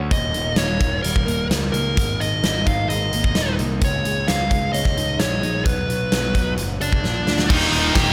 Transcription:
Already playing: D2 F#2 C#4 F#4
0.11 D#1 D#2 D#5, kick, closed hi-hat
0.34 D#1 D#3, closed hi-hat
0.56 D#1 A#3 C#5, snare, closed hi-hat
0.80 D#3, kick, closed hi-hat
1.02 D#1 G3 A#4, closed hi-hat
1.16 kick
1.26 D#1 A#3, closed hi-hat
1.49 C#2 D#4, snare, closed hi-hat
1.72 C#2 A#3 A#4, closed hi-hat
1.97 G#1 G#2, kick, closed hi-hat
2.20 G#1 D#3 D#5, closed hi-hat
2.43 G#1 A#3, snare, closed hi-hat
2.67 G#1 D#3 F5, kick, closed hi-hat
2.89 G#1 G#3 D#5, closed hi-hat
3.13 G#1 A#3, closed hi-hat
3.24 kick
3.35 D#1 D#4, snare, closed hi-hat
3.59 C2 A#3, closed hi-hat
3.81 C#2 C#3 C#5, kick, closed hi-hat
4.05 C#2 G#3, closed hi-hat
4.28 C#2 D#4 F5, snare, closed hi-hat
4.50 C#2 G#3, kick, closed hi-hat
4.73 C#2 C#4 D#5, closed hi-hat
4.85 kick, snare
4.96 C#2 D#4, closed hi-hat
5.19 A#1 G#4 C#5, snare, closed hi-hat
5.43 A#1 D#4, closed hi-hat
5.65 B1 B2 B4, kick, closed hi-hat
5.89 B1 F#3, closed hi-hat
6.12 B1 D#4, snare, closed hi-hat
6.35 B1 F#3, kick, closed hi-hat
6.57 F#1 F#2, closed hi-hat
6.80 F#1 C#4 D4 D5, closed hi-hat
6.93 kick
7.03 A#1 A#2, snare
7.27 D2 D4, snare
7.39 snare
7.49 D#1 D#2 A#2 D#3 G3 A#3 D#4 D#5, kick, crash
7.61 snare
7.71 D#1 G3 A#3 D#4, open hi-hat
7.75 D#3
7.94 D#1 D#3 G3 A#3 G4 G5, kick, snare, open hi-hat
7.98 D#4

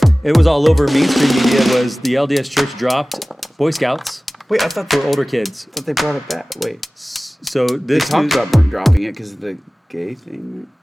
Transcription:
0.02 kick, closed hi-hat
0.35 kick, closed hi-hat
0.66 kick, cross-stick, closed hi-hat
0.78 closed hi-hat
0.88 snare
0.95 snare
1.02 snare
1.09 snare
1.16 snare
1.20 snare, closed hi-hat
1.30 snare, closed hi-hat
1.37 snare
1.44 snare
1.51 snare, closed hi-hat
1.58 snare
1.66 snare
1.73 closed hi-hat
2.05 closed hi-hat
2.37 closed hi-hat
2.58 clap, closed hi-hat
2.90 closed hi-hat
3.12 closed hi-hat
3.22 closed hi-hat
3.43 closed hi-hat
3.75 closed hi-hat
4.07 closed hi-hat
4.28 closed hi-hat
4.60 clap, closed hi-hat
4.71 closed hi-hat
4.92 clap, closed hi-hat
5.13 closed hi-hat
5.46 closed hi-hat
5.77 closed hi-hat
5.98 clap, closed hi-hat
6.31 closed hi-hat
6.52 closed hi-hat
6.62 closed hi-hat
6.83 closed hi-hat
7.16 closed hi-hat
7.47 closed hi-hat
7.69 closed hi-hat
8.01 clap, closed hi-hat
8.11 closed hi-hat
8.32 clap, closed hi-hat
8.53 kick, closed hi-hat
8.86 kick, closed hi-hat

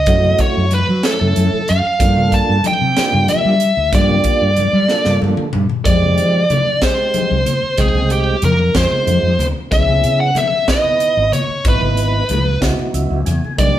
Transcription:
Already playing: D#5
0.06 F#2 A3 C#4 E4 F#4, kick, closed hi-hat, high conga
0.24 low conga
0.39 C#5, kick, closed hi-hat, low conga
0.57 F#2
0.71 B4, closed hi-hat, high conga
0.89 F#3
1.03 A3 C#4 E4 A4, snare, closed hi-hat
1.21 F#2, low conga
1.36 F#2, closed hi-hat, high conga
1.53 muted fretless electric bass stroke, low conga
1.68 F#2 F5, closed hi-hat, low conga
1.85 muted fretless electric bass stroke
1.99 G2 A#3 D4 F4 A4, kick, closed hi-hat, high conga
2.16 low conga
2.32 A5, kick, closed hi-hat, low conga
2.49 G2
2.64 G5, closed hi-hat, high conga
2.81 C3
2.96 A#3 D4 F4 G4, muted fretless electric bass stroke, snare, closed hi-hat
3.13 G2, low conga
3.28 E5, closed hi-hat, high conga
3.45 G3, low conga
3.60 closed hi-hat, low conga
3.77 D2
3.92 G2 A#3 D4 F4 G4 D5, kick, closed hi-hat, high conga, low conga
4.10 low conga
4.24 kick, closed hi-hat
4.42 G2, low conga
4.56 closed hi-hat, high conga, low conga
4.73 G3
4.88 A#3 D4 F4 A4, snare, low conga
5.05 G2, snare, low conga
5.22 G2, high conga
5.37 muted fretless electric bass stroke, mid tom
5.53 G2, mid tom
5.70 muted fretless electric bass stroke, floor tom
5.85 F2 G#3 C4 D#4 G4 D5, kick, closed hi-hat, high conga, low conga
6.02 low conga
6.18 F3, closed hi-hat
6.35 low conga
6.50 closed hi-hat, high conga, low conga
6.67 low conga
6.82 G#3 C4 D#4 G4 C5, kick, snare, closed hi-hat, low conga
7.14 closed hi-hat, high conga, low conga
7.31 C2
7.46 closed hi-hat, low conga
7.63 muted fretless electric bass stroke
7.77 C2 G#3 C4 D#4 G#4 G5, kick, closed hi-hat, high conga, low conga
7.94 C2, low conga
8.10 G4, closed hi-hat
8.42 F2 A#4, closed hi-hat, high conga, low conga
8.60 low conga
8.74 F2 G#3 C4 D#4 F4 C5, kick, snare, closed hi-hat, low conga
8.91 muted fretless electric bass stroke, low conga
9.07 F2, closed hi-hat, high conga, low conga
9.23 F2
9.39 D2, closed hi-hat, low conga
9.71 C#2 B3 C#4 E4 G#4 E5, kick, closed hi-hat, high conga, low conga
9.87 low conga
10.04 C#3, closed hi-hat
10.20 F#5, low conga
10.35 E5, closed hi-hat, high conga, low conga
10.51 low conga
10.68 B3 D#4 E4 B4 D#5, kick, snare, closed hi-hat, low conga
10.84 low conga
11.00 closed hi-hat, low conga
11.17 G#1
11.32 C#5, closed hi-hat, low conga
11.49 muted fretless electric bass stroke
11.65 G#1 B3 D#4 E4 B4, kick, closed hi-hat, high conga, low conga
11.81 G#1, low conga
11.97 closed hi-hat
12.29 C#2, closed hi-hat, high conga, low conga
12.47 low conga
12.61 C#2 B3 D#4 E4 F#4, kick, snare, closed hi-hat, low conga
12.79 low conga
12.94 C#2 E5, closed hi-hat, high conga
13.10 C#2, high conga
13.26 E2 G#5, closed hi-hat, low conga
13.44 low conga
13.57 C2 A#3 D4 D#4 G4 D5, kick, closed hi-hat, high conga, low conga

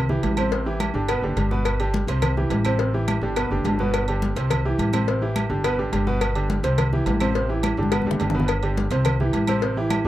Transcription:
Already playing: C2
0.09 E3 E4 G4, high conga, low conga
0.23 A1, cowbell, high conga, low timbale, low agogo
0.37 C3 C4 C5, cowbell, high conga, low agogo, claves
0.52 C3 C4 C5, cowbell
0.66 E3 E4 G4, high conga
0.80 cowbell, high conga, low agogo, claves
0.94 G1 D3 D4 G4, high conga
1.08 B2 B3 B4, cowbell, high conga, low agogo, claves
1.22 F#1 D3 D4 G4, high conga
1.36 G1 D3 D4 G4, cowbell, high conga, low agogo
1.51 B2 B3 B4, high conga
1.65 cowbell, low agogo, claves
1.80 D3 D4 G4, high conga, low agogo
1.94 cowbell, high conga
2.07 C2 C3 C4 C5, cowbell, low agogo
2.22 cowbell, high conga, low conga, low agogo, claves
2.37 E3 E4 G4, high conga, low conga
2.50 A1, cowbell, high conga, low timbale, low agogo
2.65 C3 C4 C5, cowbell, high conga, low agogo, claves
2.79 C3 C4 C5, cowbell, high conga
2.94 E3 E4 G4, high conga
3.08 cowbell, high conga, low agogo, claves
3.21 G1 D3 D4 G4, high conga
3.36 B2 B3 B4, cowbell, high conga, low agogo, claves
3.50 F#1 D3 D4 G4, high conga
3.64 G1 D3 D4 G4, cowbell, high conga, low timbale, low agogo
3.79 B2 B3 B4, high conga
3.93 cowbell, high conga, low agogo, claves
4.08 D3 D4 G4, high conga, low agogo
4.22 cowbell, high conga
4.36 C2 C3 C4 C5, cowbell, low agogo
4.50 cowbell, high conga, low conga, low agogo, claves
4.65 E3 E4 G4, high conga
4.78 A1, cowbell, high conga, low agogo
4.93 C3 C4 C5, cowbell, high conga, low agogo, claves
5.07 C3 C4 C5, cowbell, high conga
5.22 E3 E4 G4, high conga
5.36 cowbell, high conga, low agogo, claves
5.50 G1 D3 D4 G4, high conga
5.64 B2 B3 B4, cowbell, high conga, low agogo, claves
5.78 D3 D4 G4, high conga
5.92 G1 D3 D4 G4, cowbell, high conga, low agogo
6.07 B2 B3 B4, high conga
6.21 cowbell, high conga, low agogo, claves
6.35 D3 D4 G4, high conga, low agogo
6.50 cowbell, high conga
6.63 C2 C3 C4 C5, cowbell, high conga, low agogo
6.78 cowbell, high conga, low conga, low agogo, claves
6.93 E3 E4 G4, high conga, low conga
7.06 A1, cowbell, high conga, low timbale, low agogo
7.20 C3 C4 C5, cowbell, high conga, low agogo, claves
7.35 C3 C4 C5, cowbell
7.49 E3 E4 G4, high conga
7.63 cowbell, high conga, low agogo, claves
7.77 G1 D3 D4 G4
7.83 high conga
7.92 B2 B3 B4, cowbell, high bongo, high conga, low agogo, claves
8.02 F#1, high conga
8.06 D3 D4 G4
8.11 high bongo, low conga
8.20 G1 D3 D4 G4, cowbell, low conga, low timbale, low agogo
8.30 low bongo, low conga
8.34 B2 B3 B4
8.39 low bongo, low conga
8.48 cowbell, low agogo, claves
8.63 D3 D4 G4, high conga, low agogo
8.77 cowbell, high conga
8.91 C2 C3 C4 C5, cowbell, low agogo
9.05 cowbell, high conga, low conga, low agogo, claves
9.20 E3 E4 G4, high conga, low conga
9.33 A1, cowbell, high conga, low agogo
9.47 C3 C4 C5, cowbell, high conga, low agogo, claves
9.62 C3 C4 C5, cowbell
9.77 E3 E4 G4, high conga
9.90 cowbell, high conga, low agogo, claves
10.04 G1

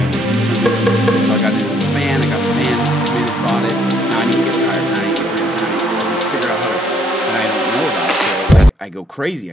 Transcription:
Already playing: F2 A3, riser
0.13 A2 G3 C4, closed hi-hat
0.34 closed hi-hat
0.55 closed hi-hat
0.66 cross-stick
0.76 closed hi-hat
0.87 cross-stick
0.97 closed hi-hat
1.08 cross-stick
1.18 closed hi-hat
1.39 closed hi-hat
1.50 closed hi-hat
1.60 closed hi-hat
1.80 G2 D3 A#3, closed hi-hat
2.02 closed hi-hat
2.22 closed hi-hat
2.43 closed hi-hat
2.64 closed hi-hat
2.85 closed hi-hat
3.06 closed hi-hat
3.27 closed hi-hat
3.48 C3 G3 E4, closed hi-hat
3.69 closed hi-hat
3.90 closed hi-hat
4.11 closed hi-hat
4.32 closed hi-hat
4.53 closed hi-hat
4.74 closed hi-hat
4.95 closed hi-hat
5.16 F2 C3 A3, closed hi-hat
5.37 closed hi-hat
5.58 closed hi-hat
5.79 closed hi-hat
6.00 closed hi-hat
6.21 closed hi-hat
6.42 closed hi-hat
6.63 closed hi-hat
6.84 A2 G3 C4
8.10 snare
8.21 snare
8.31 mid tom
8.42 mid tom
8.52 G1 G3 D4 A#4, kick, closed hi-hat, crash, impact

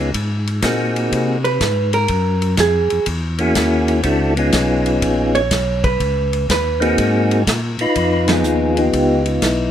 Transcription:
Already playing: C#2 B3 C#4 D#4 F4 G#4
0.14 G#2, kick, ride
0.47 ride
0.62 A#2 A#3 C4 D#4 F#4 G#4, kick, snare, hi-hat pedal, ride
0.96 ride
1.12 C3, kick, ride
1.44 B4, ride
1.60 G#2, kick, snare, hi-hat pedal, ride
1.93 A#4, ride
2.08 F#2, kick, ride
2.42 ride
2.57 F2 G#4, kick, snare, hi-hat pedal, ride
2.90 F2, ride
3.06 E2, kick, ride
3.38 A#3 C#4 E4 F#4 G#4, ride
3.55 D#2, kick, snare, hi-hat pedal, ride
3.88 ride
4.03 C#2 C4 D4 E4 F#4 A4, kick, ride
4.37 B3 C#4 D#4 F4 G#4, ride
4.52 B1, kick, snare, hi-hat pedal, ride
4.86 ride
5.02 A#1, kick, ride
5.35 C#5, ride
5.51 B1, kick, snare, hi-hat pedal, ride
5.84 B4, kick, ride
6.00 C#2, kick, ride
6.33 ride
6.49 D#2 B4, kick, snare, hi-hat pedal, ride
6.80 A#3 C4 D#4 F#4 G#4, ride
6.98 G#2, kick, ride
7.31 ride
7.47 A#2, kick, snare, hi-hat pedal, ride
7.78 A#2 D#4 F4 B4, ride
7.95 F2, kick, ride
8.28 F3 B3 D#4 F4, snare, ride
8.32 G#4
8.43 D#2, hi-hat pedal
8.77 B3 D#4 G4, ride
8.93 C#2, kick, ride
9.26 F4, ride
9.42 B1 E4, kick, snare, hi-hat pedal, ride

